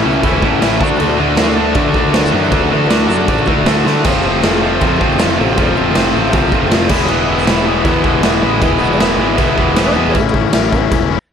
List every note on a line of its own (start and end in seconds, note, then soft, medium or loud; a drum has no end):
0.05 0.22 C#2 loud
0.05 0.23 A2 loud
0.05 0.23 E3 medium
0.05 0.25 A3 medium
0.05 0.24 C#4 loud
0.05 0.24 E4 medium
0.23 0.41 E1 loud
0.23 0.42 A2 medium
0.23 0.43 E3 medium
0.23 0.44 A3 loud
0.23 0.44 C#4 medium
0.23 0.44 E4 medium
0.23 kick loud
0.23 crash medium
0.42 0.60 A1 medium
0.42 0.62 A2 medium
0.42 0.62 E3 loud
0.42 0.63 A3 medium
0.42 0.62 C#4 loud
0.42 0.63 E4 medium
0.42 kick medium
0.62 0.81 A1 medium
0.62 0.80 A2 loud
0.62 0.80 E3 loud
0.62 0.82 A3 loud
0.62 0.81 C#4 loud
0.62 0.81 E4 loud
0.62 snare loud
0.62 crash medium
0.81 0.98 D2 loud
0.81 1.00 D3 loud
0.81 1.00 A3 medium
0.81 1.01 D4 loud
0.81 1.01 F#4 loud
0.81 kick loud
1.00 1.17 D2 loud
1.00 1.19 D3 loud
1.00 1.19 A3 loud
1.00 1.20 D4 loud
1.00 1.20 F#4 loud
1.00 crash medium
1.19 1.36 D2 medium
1.19 1.38 D3 medium
1.19 1.38 A3 medium
1.19 1.38 D4 loud
1.19 1.39 F#4 loud
1.37 1.73 D2 medium
1.37 1.57 D3 medium
1.37 1.57 A3 medium
1.37 1.58 D4 loud
1.37 1.58 F#4 loud
1.37 snare loud
1.37 crash medium
1.58 1.76 D3 medium
1.58 1.76 A3 loud
1.58 1.76 D4 loud
1.58 1.77 F#4 loud
1.75 1.93 D3 loud
1.75 1.95 D3 medium
1.75 1.96 A3 medium
1.75 1.96 D4 loud
1.75 1.96 F#4 medium
1.75 kick loud
1.75 crash medium
1.94 2.12 D2 medium
1.94 2.13 D3 medium
1.94 2.14 A3 loud
1.94 2.14 D4 medium
1.94 2.15 F#4 medium
1.94 kick loud
2.14 2.32 D2 medium
2.14 2.33 D3 medium
2.14 2.34 A3 loud
2.14 2.34 D4 loud
2.14 2.34 F#4 loud
2.14 snare loud
2.14 crash medium
2.34 2.51 F#2 loud
2.34 2.51 D3 loud
2.34 2.53 A3 loud
2.34 2.52 D4 medium
2.34 2.52 F#4 loud
2.52 2.69 D2 loud
2.52 2.70 D3 loud
2.52 2.72 A3 loud
2.52 2.71 D4 loud
2.52 2.72 F#4 loud
2.52 kick loud
2.52 crash medium
2.72 2.89 D2 loud
2.72 2.89 D3 medium
2.72 2.90 A3 medium
2.72 2.89 D4 loud
2.72 2.90 F#4 loud
2.90 3.07 D2 medium
2.90 3.08 D3 loud
2.90 3.09 A3 loud
2.90 3.09 D4 medium
2.90 3.09 F#4 medium
2.90 snare loud
2.90 crash medium
3.09 3.27 F#2 medium
3.09 3.27 D3 medium
3.09 3.28 A3 medium
3.09 3.28 D4 medium
3.09 3.28 F#4 loud
3.28 3.46 A1 loud
3.28 3.47 D3 medium
3.28 3.48 A3 medium
3.28 3.48 D4 loud
3.28 3.48 F#4 loud
3.28 kick loud
3.28 crash medium
3.48 3.65 D2 medium
3.48 3.66 D3 medium
3.48 3.67 A3 medium
3.48 3.66 D4 medium
3.48 3.67 F#4 medium
3.48 kick medium
3.66 3.84 D2 medium
3.66 3.85 D3 medium
3.66 3.86 A3 loud
3.66 3.87 D4 loud
3.66 3.86 F#4 loud
3.66 snare loud
3.66 crash medium
3.86 4.03 D3 loud
3.86 4.04 D3 loud
3.86 4.06 A3 medium
3.86 4.05 D4 medium
3.86 4.05 F#4 loud
3.86 snare medium
4.04 4.22 F1 medium
4.04 4.22 F2 medium
4.04 4.22 C3 loud
4.04 4.24 F3 loud
4.04 4.24 A3 loud
4.04 4.24 C4 loud
4.04 4.25 F4 loud
4.04 kick loud
4.04 crash loud
4.04 crash medium
4.22 4.42 F1 medium
4.22 4.43 F2 medium
4.22 4.42 C3 medium
4.22 4.42 F3 medium
4.22 4.43 A3 medium
4.22 4.43 C4 medium
4.22 4.43 F4 loud
4.43 4.78 F1 medium
4.43 4.60 F2 loud
4.43 4.61 C3 loud
4.43 4.60 F3 medium
4.43 4.61 A3 medium
4.43 4.61 C4 loud
4.43 4.62 F4 loud
4.43 snare loud
4.43 crash medium
4.61 4.79 F2 loud
4.61 4.80 C3 loud
4.61 4.79 F3 medium
4.61 4.80 A3 loud
4.61 4.81 C4 medium
4.61 4.81 F4 loud
4.80 4.99 F2 medium
4.80 4.99 F2 loud
4.80 4.99 C3 medium
4.80 4.98 F3 medium
4.80 4.99 A3 medium
4.80 5.00 C4 medium
4.80 5.00 F4 loud
4.80 kick loud
4.80 crash medium
5.00 5.18 F1 medium
5.00 5.18 F2 medium
5.00 5.19 C3 medium
5.00 5.17 F3 medium
5.00 5.17 A3 medium
5.00 5.18 C4 loud
5.00 5.18 F4 medium
5.00 kick loud
5.18 5.37 F1 loud
5.18 5.37 F2 loud
5.18 5.38 C3 loud
5.18 5.37 F3 medium
5.18 5.38 A3 loud
5.18 5.38 C4 medium
5.18 5.38 F4 loud
5.18 snare loud
5.18 crash medium
5.38 5.57 A1 loud
5.38 5.56 F2 medium
5.38 5.57 C3 medium
5.38 5.56 F3 medium
5.38 5.56 A3 loud
5.38 5.57 C4 loud
5.38 5.57 F4 loud
5.57 5.75 F1 loud
5.57 5.77 F2 medium
5.57 5.77 C3 loud
5.57 5.74 F3 loud
5.57 5.75 A3 loud
5.57 5.75 C4 loud
5.57 5.76 F4 loud
5.57 kick loud
5.57 crash medium
5.76 5.94 F1 medium
5.76 5.94 F2 medium
5.76 5.95 C3 medium
5.76 5.94 F3 medium
5.76 5.94 A3 medium
5.76 5.95 C4 loud
5.76 5.95 F4 loud
5.95 6.13 F1 loud
5.95 6.13 F2 medium
5.95 6.14 C3 loud
5.95 6.13 F3 medium
5.95 6.14 A3 loud
5.95 6.14 C4 medium
5.95 6.15 F4 loud
5.95 snare loud
5.95 crash medium
6.14 6.32 A1 loud
6.14 6.32 F2 medium
6.14 6.33 C3 medium
6.14 6.32 F3 loud
6.14 6.33 A3 loud
6.14 6.33 C4 loud
6.14 6.33 F4 loud
6.33 6.51 C2 loud
6.33 6.52 F2 medium
6.33 6.52 C3 medium
6.33 6.51 F3 medium
6.33 6.52 A3 loud
6.33 6.52 C4 medium
6.33 6.53 F4 medium
6.33 kick loud
6.33 crash medium
6.52 6.70 F1 medium
6.52 6.71 F2 medium
6.52 6.72 C3 medium
6.52 6.70 F3 loud
6.52 6.71 A3 loud
6.52 6.70 C4 medium
6.52 6.71 F4 loud
6.52 kick loud
6.71 6.89 F1 loud
6.71 6.89 F2 loud
6.71 6.89 C3 loud
6.71 6.89 F3 loud
6.71 6.90 A3 loud
6.71 6.90 C4 loud
6.71 6.90 F4 loud
6.71 snare loud
6.71 crash medium
6.89 7.08 E1 loud
6.89 7.10 E2 medium
6.89 7.09 B2 loud
6.89 7.08 E3 loud
6.89 7.09 G#3 loud
6.89 7.09 B3 loud
6.89 7.09 E4 loud
6.89 kick loud
6.89 crash loud
7.08 7.27 E1 loud
7.08 7.28 E2 loud
7.08 7.28 B2 loud
7.08 7.27 E3 loud
7.08 7.27 G#3 loud
7.08 7.28 B3 loud
7.08 7.28 E4 loud
7.08 crash medium
7.27 7.47 E1 medium
7.27 7.47 E2 medium
7.27 7.47 B2 medium
7.27 7.45 E3 medium
7.27 7.46 G#3 loud
7.27 7.46 B3 loud
7.27 7.46 E4 loud
7.46 7.83 E1 medium
7.46 7.66 E2 loud
7.46 7.66 B2 medium
7.46 7.65 E3 medium
7.46 7.65 G#3 medium
7.46 7.65 B3 medium
7.46 7.66 E4 loud
7.46 snare loud
7.46 crash medium
7.65 7.83 E2 medium
7.65 7.84 B2 medium
7.65 7.84 E3 medium
7.65 7.83 G#3 medium
7.65 7.84 B3 loud
7.65 7.85 E4 loud
7.84 8.03 E2 medium
7.84 8.03 E2 loud
7.84 8.03 B2 medium
7.84 8.03 E3 loud
7.84 8.02 G#3 loud
7.84 8.03 B3 medium
7.84 8.04 E4 medium
7.84 kick loud
7.84 crash medium
8.03 8.22 E1 medium
8.03 8.22 E2 medium
8.03 8.22 B2 medium
8.03 8.22 E3 medium
8.03 8.22 G#3 loud
8.03 8.23 B3 medium
8.03 8.24 E4 medium
8.03 kick loud
8.23 8.41 E1 medium
8.23 8.41 E2 medium
8.23 8.42 B2 loud
8.23 8.42 E3 loud
8.23 8.41 G#3 loud
8.23 8.42 B3 loud
8.23 8.43 E4 loud
8.23 snare loud
8.23 crash medium
8.42 8.60 A1 medium
8.42 8.60 E2 medium
8.42 8.61 B2 medium
8.42 8.60 E3 medium
8.42 8.60 G#3 loud
8.42 8.60 B3 medium
8.42 8.61 E4 loud
8.61 8.80 E1 loud
8.61 8.80 E2 medium
8.61 8.81 B2 loud
8.61 8.78 E3 loud
8.61 8.79 G#3 loud
8.61 8.79 B3 loud
8.61 8.79 E4 loud
8.61 kick loud
8.61 crash medium
8.79 8.99 E1 medium
8.79 8.98 E2 medium
8.79 8.99 B2 medium
8.79 8.98 E3 medium
8.79 8.98 G#3 medium
8.79 8.98 B3 medium
8.79 8.99 E4 loud
8.99 9.18 E1 loud
8.99 9.19 E2 medium
8.99 9.19 B2 loud
8.99 9.17 E3 medium
8.99 9.18 G#3 loud
8.99 9.18 B3 medium
8.99 9.18 E4 loud
8.99 snare loud
8.99 crash medium
9.19 9.37 G#1 loud
9.19 9.38 E2 medium
9.19 9.38 B2 medium
9.19 9.36 E3 medium
9.19 9.37 G#3 loud
9.19 9.37 B3 medium
9.19 9.38 E4 loud
9.38 9.56 B1 loud
9.38 9.58 E2 medium
9.38 9.58 B2 medium
9.38 9.55 E3 medium
9.38 9.55 G#3 medium
9.38 9.56 B3 medium
9.38 9.56 E4 medium
9.38 kick loud
9.38 crash medium
9.56 9.76 E1 medium
9.56 9.76 E2 medium
9.56 9.77 B2 medium
9.56 9.76 E3 medium
9.56 9.76 G#3 medium
9.56 9.77 B3 medium
9.56 9.77 E4 medium
9.56 kick medium
9.60 9.77 E3 loud
9.76 9.95 E1 medium
9.76 9.95 E2 loud
9.76 9.96 B2 loud
9.76 9.95 E3 loud
9.76 9.95 G#3 loud
9.76 9.96 B3 loud
9.76 9.96 E4 loud
9.76 snare loud
9.76 crash medium
9.96 10.16 E2 medium
9.96 10.14 E2 medium
9.96 10.15 B2 medium
9.96 10.14 E3 medium
9.96 10.15 G#3 medium
9.96 10.15 B3 loud
9.96 10.15 E4 loud
10.15 10.30 A1 loud
10.15 10.33 A2 loud
10.15 10.33 E3 loud
10.15 10.34 A3 loud
10.15 10.34 C#4 loud
10.15 10.35 E4 loud
10.15 kick loud
10.15 crash medium
10.34 10.49 A1 medium
10.34 10.53 A2 loud
10.34 10.53 E3 medium
10.34 10.53 A3 medium
10.34 10.54 C#4 medium
10.34 10.54 E4 loud
10.34 kick medium
10.53 10.68 A1 medium
10.53 10.71 A2 medium
10.53 10.71 E3 medium
10.53 10.72 A3 loud
10.53 10.73 C#4 loud
10.53 10.73 E4 loud
10.53 snare loud
10.53 crash medium
10.73 10.87 A1 medium
10.73 10.90 A2 medium
10.73 10.91 E3 medium
10.73 10.91 A3 loud
10.73 10.92 C#4 medium
10.73 10.92 E4 loud
10.73 kick medium
10.91 11.19 E1 loud
10.91 11.08 A2 medium
10.91 11.09 E3 medium
10.91 11.09 A3 medium
10.91 11.10 C#4 loud
10.91 11.10 E4 loud
10.91 kick loud
10.91 crash medium
11.09 11.19 A2 loud
11.09 11.19 E3 loud
11.09 11.19 A3 loud
11.09 11.19 C#4 loud
11.09 11.19 E4 loud